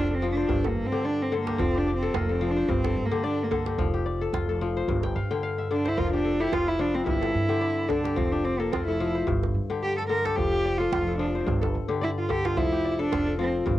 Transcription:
Already playing: F1 F3 D4 F4 G4 A4 D5
0.10 A4
0.15 C4
0.22 F3
0.32 D4
0.37 C5
0.49 G1 G2, djembe slap, djembe bass
0.64 A#3 A4, djembe slap, djembe tone
0.77 G2
0.87 C4
0.92 D3 G4
1.04 D4 D5, djembe slap
1.22 C4
1.32 D3 A4, djembe slap
1.41 A#3
1.47 G4, djembe slap
1.58 F1 F3 C4, djembe slap, djembe bass
1.75 D4 G4, djembe slap
1.87 D5, djembe slap
1.97 C4
2.03 A4
2.14 F1 A#3 F4, djembe slap, djembe tone
2.29 C4 A4
2.41 F3
2.51 D4
2.57 C5
2.68 G1 G2 C4, djembe slap, djembe bass
2.84 A4, djembe slap, djembe tone
2.96 G2
3.06 A#3
3.11 D3 G4
3.24 D4 D5, djembe slap
3.43 A#3
3.51 D3 A4, djembe slap, djembe tone
3.66 G4, djembe slap
3.78 F1 F3, djembe slap, djembe bass
3.94 G4, djembe slap
4.06 D5, djembe slap
4.21 A4
4.33 F1 F4, djembe slap, djembe tone
4.49 A4
4.61 F3
4.77 C5
4.88 G1 G2, djembe bass
5.03 G5, djembe slap, djembe tone
5.15 G2 F5, djembe slap
5.31 D3 G5, djembe slap
5.43 F5
5.58 E5, djembe slap
5.71 D3 D4 D5
5.85 E4 C5, djembe slap
5.97 F1 F3 F4 A#4, djembe bass
6.13 D4 G4
6.25 A4
6.40 E4 G4 A4
6.52 F1 F4, djembe slap, djembe tone
6.67 E4
6.79 F3 D4, djembe slap
6.94 C4
7.06 G1 G2 E4, djembe slap, djembe bass
7.21 A4, djembe slap, djembe tone
7.35 G2
7.49 D3 G4
7.61 D5, djembe slap
7.89 D3 D4 A4, djembe slap, djembe tone
8.04 G4, djembe slap
8.16 F1 F3 C4, djembe slap, djembe bass
8.32 D4 G4, djembe slap
8.44 C4 D5, djembe slap
8.60 A#3 A4
8.72 F1 C4 F4, djembe slap, djembe tone
8.87 E4 A4
9.00 F3
9.15 C5
9.27 G1 G2, djembe slap, djembe bass
9.43 djembe slap, djembe tone
9.54 G2
9.70 D3 G4
9.83 G4, djembe slap
9.97 A4
10.09 D3 A4 A#4, djembe slap
10.25 G4 A4, djembe slap
10.36 F1 F3 G4, djembe slap, djembe bass
10.52 G4, djembe slap
10.65 D5, djembe slap
10.78 F4 A4
10.92 F1 F4, djembe slap, djembe tone
11.07 A4
11.19 F3 D4
11.35 C5
11.46 G1 G2, djembe slap, djembe bass
11.62 A4, djembe slap, djembe tone
11.75 G2
11.88 D3 G4
12.01 E4 D5, djembe slap
12.19 F4
12.29 D3 G4 A4, djembe slap, djembe tone
12.45 F4 G4, djembe slap
12.57 F1 F3 E4, djembe slap, djembe bass
12.72 G4, djembe slap
12.85 D5, djembe slap
12.91 E4
12.99 D4 A4
13.12 F1 F4, djembe slap, djembe tone
13.27 A4
13.39 F3 C4
13.66 G1 G2, djembe slap, djembe bass

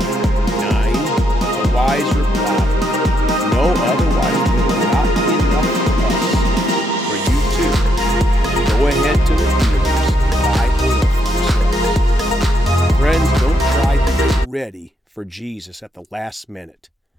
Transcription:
Already playing: C3 G#3 F4 G#4 C5 C6, riser
0.01 snare, open hi-hat
0.12 cabasa
0.24 kick, snare, cabasa
0.36 cabasa
0.47 F4 G#4 A#4 A#5, snare, open hi-hat
0.59 cabasa
0.71 kick, snare, cabasa
0.83 cabasa
0.94 F4 G#4 D#5 D#6, snare, open hi-hat
1.06 F4 G#4 A#4 A#5, cabasa
1.18 kick, snare, cabasa
1.30 cabasa
1.41 F4 G#4 D#5 D#6, snare, open hi-hat
1.53 cabasa
1.65 G3 D#4 G4 C5 C6, kick, snare, cabasa
1.76 cabasa
1.88 snare, open hi-hat
2.00 cabasa
2.11 kick, snare, cabasa
2.23 cabasa
2.35 D#4 G4 A#4 A#5, snare, open hi-hat
2.47 open hi-hat, cabasa
2.58 kick, snare, cabasa
2.70 cabasa
2.82 D#4 G4 D#5 D#6, snare, open hi-hat
2.93 D#4 G4 A#4 A#5, cabasa
3.05 kick, snare, cabasa
3.17 cabasa
3.29 D#4 G4 D#5 D#6, snare, open hi-hat
3.40 cabasa
3.52 C3 G#3 F4 G#4 C5 C6, kick, snare, cabasa
3.64 snare, cabasa
3.76 snare, open hi-hat
3.87 snare, cabasa
3.99 kick, snare, cabasa
4.11 snare, cabasa
4.22 F4 G#4 A#4 A#5, snare, open hi-hat
4.34 snare, cabasa
4.46 kick, snare, cabasa
4.58 snare, cabasa
4.69 F4 G#4 D#5 D#6, snare, open hi-hat
4.81 F4 G#4 A#4 A#5, snare, cabasa
4.93 kick, snare, cabasa
5.05 snare, cabasa
5.16 F4 G#4 D#5 D#6, snare, open hi-hat
5.28 snare, cabasa
5.40 G3 E4 G4 C5 C6, kick, snare, cabasa
5.51 snare, cabasa
5.63 snare, open hi-hat
5.75 snare, cabasa
5.86 kick, snare, cabasa
5.98 snare, cabasa
6.10 E4 G4 A#4 A#5, snare, open hi-hat
6.22 snare, open hi-hat, cabasa
6.33 kick, snare, reverse cymbal, cabasa
6.45 snare, cabasa
6.57 snare, open hi-hat
6.68 E4 G4 A#4 A#5, snare, cabasa
7.27 F1 C3 F3 G#3 F4 G#4 C5 C6, kick, crash, ride, impact, cabasa
7.39 cabasa
7.51 open hi-hat
7.62 cabasa
7.74 kick, clap, ride, cabasa
7.86 cross-stick, cabasa
7.97 F1 F4 G#4 A#4 A#5, open hi-hat
8.09 cross-stick, cabasa
8.21 kick, ride, cabasa
8.33 cabasa
8.44 F1 F4 G#4 D#5 D#6, cross-stick, open hi-hat
8.56 F1 F4 G#4 A#4 A#5, cabasa
8.68 kick, clap, ride, cabasa
8.80 cabasa
8.91 F1 F4 G#4 D#5 D#6, open hi-hat
9.03 cabasa
9.15 C2 D#3 G3 D#4 C5 C6, kick, ride, cabasa
9.27 cabasa
9.38 open hi-hat
9.50 cabasa
9.61 kick, clap, ride, cabasa
9.73 cross-stick, cabasa
9.85 C2 D#4 G4 A#4 A#5, open hi-hat
9.97 cross-stick, open hi-hat, cabasa
10.08 kick, ride, cabasa
10.20 cabasa
10.32 C2 D#4 G4 D#5 D#6, cross-stick, open hi-hat
10.44 C2 D#4 G4 A#4 A#5, cabasa
10.55 kick, clap, ride, cabasa
10.67 cabasa
10.79 C2 D#4 G4 D#5 D#6, open hi-hat
10.91 cabasa
11.02 F1 C3 F3 G#3 F4 G#4 C5 C6, kick, ride, cabasa
11.14 cabasa
11.26 open hi-hat
11.37 cabasa
11.49 kick, clap, ride, cabasa
11.61 cross-stick, cabasa
11.72 F1 F4 G#4 A#4 A#5, open hi-hat
11.84 cross-stick, cabasa
11.96 kick, ride, cabasa
12.08 cabasa
12.19 F1 F4 G#4 D#5 D#6, cross-stick, open hi-hat
12.31 F1 F4 G#4 A#4 A#5, cabasa
12.43 kick, clap, ride, cabasa
12.55 cabasa
12.66 F2 F4 G#4 D#5 D#6, open hi-hat
12.78 cabasa
12.90 C2 E3 G3 E4 G4 C5 C6, kick, ride, cabasa
13.02 cabasa
13.13 open hi-hat
13.25 cabasa
13.36 kick, clap, ride, cabasa
13.48 cross-stick, cabasa
13.60 C2 E4 G4 A#4 A#5, open hi-hat
13.72 cross-stick, open hi-hat, cabasa
13.83 kick, ride, cabasa
13.95 cabasa
14.07 cross-stick, open hi-hat
14.19 C2 E4 G4 A#4 A#5, cabasa
14.30 kick, clap, ride, cabasa
14.42 cabasa

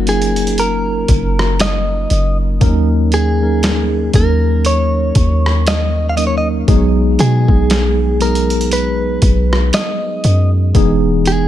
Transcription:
Already playing: F#1 F#3 A#3 C#4 D#4 A#4
0.06 F#3 A#3 C#4 D#4 F4 G#4, closed hi-hat
0.22 closed hi-hat
0.36 closed hi-hat
0.47 closed hi-hat
0.58 A#4, closed hi-hat
1.08 F#1, kick, closed hi-hat
1.39 cross-stick
1.59 D#5, snare, closed hi-hat
2.10 F#1, closed hi-hat
2.60 D#2 F#3 A#3 C#4 D#4 A#4, kick, closed hi-hat
3.12 G#4, closed hi-hat
3.41 F#3 A#3 C#4 D#4 A#4
3.63 snare, closed hi-hat
4.13 D#2 F#3 A#3 C#4 D#4 A#4, kick, closed hi-hat
4.65 C#5, closed hi-hat
5.15 D#2, kick, closed hi-hat
5.46 cross-stick
5.67 D#5, snare, closed hi-hat
6.09 F5
6.16 F#3 A#3 C#4 D#4 A#4 D#5, closed hi-hat
6.27 C#5
6.38 D#5
6.67 B1 F#3 G#3 B3 D#4 G#4, kick, closed hi-hat
7.19 B2 G#4, closed hi-hat
7.48 B1 F#3 G#3 B3 D#4 G#4, kick
7.70 snare, closed hi-hat
8.20 F#3 G#3 B3 D#4 G#4 A#4, closed hi-hat
8.35 closed hi-hat
8.50 closed hi-hat
8.61 closed hi-hat
8.71 B4, closed hi-hat
9.22 B1, kick, closed hi-hat
9.53 cross-stick
9.73 D#5, snare, closed hi-hat
10.24 F#2, closed hi-hat
10.74 E1 E3 G#3 B3 D#4 G#4, kick, closed hi-hat
11.25 G#4, closed hi-hat

